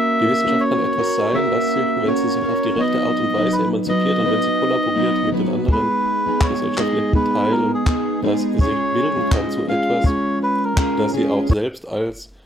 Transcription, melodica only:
0.00 0.63 E5 loud
0.60 1.35 C#5 loud
1.34 2.09 E5 loud
2.08 2.82 C#5 medium
2.80 3.54 D#5 loud
3.53 3.69 B4 medium
3.89 5.30 D#5 loud
5.72 6.45 B4 medium
6.43 6.80 C#5 medium
6.79 7.13 D#5 medium
7.15 7.52 B4 medium
7.52 7.71 A#4 medium
7.74 8.21 G#4 medium
8.60 9.35 C#5 loud
9.33 9.66 D#5 medium
9.69 10.06 F5 loud
10.06 10.39 C#5 medium
10.43 10.64 B4 medium
10.64 11.11 A#4 medium

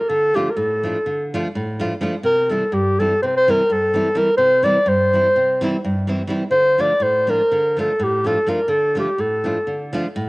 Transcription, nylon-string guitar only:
0.09 0.47 D3 medium
0.34 0.48 F3 medium
0.34 0.48 A3 medium
0.34 0.48 D4 medium
0.34 0.48 F4 medium
0.57 0.95 A2 medium
0.83 0.97 F3 medium
0.83 0.97 A3 medium
0.83 0.97 D4 medium
0.83 0.98 F4 medium
1.06 1.45 D3 medium
1.34 1.47 F3 medium
1.34 1.47 A3 medium
1.34 1.47 D4 medium
1.34 1.47 F4 medium
1.55 1.91 A2 medium
1.80 1.93 F3 medium
1.80 1.93 A3 medium
1.80 1.93 D4 medium
1.80 1.93 F4 loud
2.01 2.14 F3 medium
2.01 2.14 A3 medium
2.01 2.14 D4 medium
2.01 2.15 F4 medium
2.23 2.61 C3 medium
2.49 2.63 E3 medium
2.49 2.63 G3 medium
2.49 2.63 C4 medium
2.49 2.64 E4 medium
2.72 3.10 G2 medium
3.00 3.12 E3 medium
3.00 3.12 G3 medium
3.00 3.13 C4 soft
3.00 3.13 E4 medium
3.23 3.60 C3 medium
3.48 3.61 E3 medium
3.48 3.61 G3 medium
3.48 3.62 C4 medium
3.48 3.62 E4 medium
3.70 4.06 G2 medium
3.94 4.07 E3 medium
3.94 4.07 G3 medium
3.94 4.08 C4 medium
3.94 4.08 E4 medium
4.15 4.28 E3 medium
4.15 4.28 G3 medium
4.15 4.28 C4 medium
4.15 4.29 E4 medium
4.38 4.76 C3 medium
4.63 4.77 E3 medium
4.63 4.77 G3 medium
4.63 4.77 C4 medium
4.63 4.78 E4 medium
4.86 5.25 G2 medium
5.13 5.26 E3 medium
5.13 5.27 G3 medium
5.13 5.27 C4 medium
5.13 5.27 E4 medium
5.36 5.74 C3 medium
5.61 5.75 E3 medium
5.61 5.76 G3 medium
5.61 5.76 C4 medium
5.61 5.76 E4 medium
5.85 6.20 G2 medium
6.07 6.21 E3 medium
6.07 6.21 G3 medium
6.07 6.22 C4 medium
6.07 6.22 E4 medium
6.27 6.42 E3 medium
6.27 6.42 G3 medium
6.27 6.43 C4 medium
6.27 6.43 E4 medium
6.51 6.90 D3 medium
6.78 6.92 F3 medium
6.78 6.92 A3 medium
6.78 6.92 D4 medium
6.78 6.92 F4 medium
7.00 7.39 A2 medium
7.27 7.41 F3 medium
7.27 7.41 A3 medium
7.27 7.41 D4 medium
7.27 7.41 F4 medium
7.51 7.89 D3 medium
7.77 7.90 F3 medium
7.77 7.91 A3 medium
7.77 7.91 D4 medium
7.77 7.91 F4 medium
7.99 8.35 A2 medium
8.24 8.37 F3 medium
8.24 8.37 A3 medium
8.24 8.38 D4 medium
8.24 8.38 F4 medium
8.46 8.58 F3 medium
8.46 8.59 A3 medium
8.46 8.59 D4 medium
8.46 8.59 F4 medium
8.68 9.06 D3 medium
8.95 9.07 F3 medium
8.95 9.08 A3 medium
8.95 9.08 D4 medium
8.95 9.08 F4 medium
9.18 9.56 A2 medium
9.44 9.56 F3 medium
9.44 9.57 A3 medium
9.44 9.57 D4 medium
9.44 9.57 F4 medium
9.67 10.04 D3 medium
9.93 10.05 F3 medium
9.93 10.06 A3 medium
9.93 10.06 D4 medium
9.93 10.06 F4 medium
10.16 10.29 A2 medium

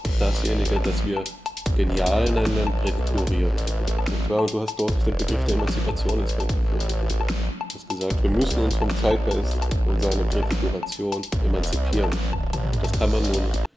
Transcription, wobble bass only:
0.05 0.64 A1 loud
0.65 1.04 A1 loud
1.66 1.85 A1 medium
1.86 2.05 E1 loud
2.06 2.25 C2 loud
2.26 2.65 A1 loud
2.67 2.96 A1 loud
2.98 3.26 B1 loud
3.27 3.86 A1 loud
3.87 4.26 A1 loud
4.88 5.07 A1 loud
5.08 5.27 E1 loud
5.28 5.47 C2 loud
5.48 6.07 A1 medium
6.09 6.48 A1 loud
6.49 7.08 A1 medium
7.10 7.48 A1 loud
8.10 8.29 A1 loud
8.30 8.49 E1 loud
8.51 8.69 C2 medium
8.71 9.09 A1 loud
9.11 9.40 A1 medium
9.42 9.70 B1 loud
9.71 10.30 A1 medium
10.32 10.71 A1 loud
11.32 11.51 A1 loud
11.52 11.71 E1 loud
11.73 11.91 C2 loud
11.93 12.52 A1 loud
12.53 12.92 A1 loud
12.93 13.52 A1 loud
13.54 13.66 A1 loud

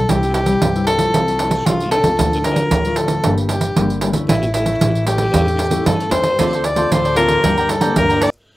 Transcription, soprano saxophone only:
0.00 0.11 A4 loud
0.10 0.34 G4 medium
0.34 0.84 G4 medium
0.87 1.68 A4 loud
1.67 1.91 F4 medium
1.91 2.46 A4 loud
2.45 2.99 A#4 medium
2.97 3.34 A4 medium
3.50 3.98 G4 medium
4.29 4.53 E4 medium
4.54 5.04 E4 medium
5.07 5.88 G4 medium
5.87 6.11 A4 medium
6.12 6.66 C5 loud
6.65 6.93 D5 medium
6.92 7.16 C5 medium
7.17 7.72 A#4 loud
7.70 7.96 A4 medium
7.98 8.25 A#4 medium
8.23 8.30 D5 loud

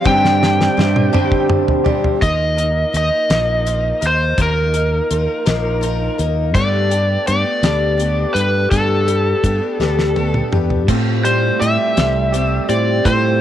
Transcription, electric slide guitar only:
0.07 1.46 G5 loud
2.22 2.96 D#5 loud
2.97 4.07 D#5 loud
4.07 4.42 C5 medium
4.42 6.17 A#4 medium
6.55 7.27 D5 loud
7.28 8.39 D5 loud
8.34 8.71 B4 medium
8.71 10.48 A4 medium
11.25 11.62 C5 medium
11.61 12.69 E5 loud
12.70 13.06 D5 medium
13.05 13.41 C5 medium

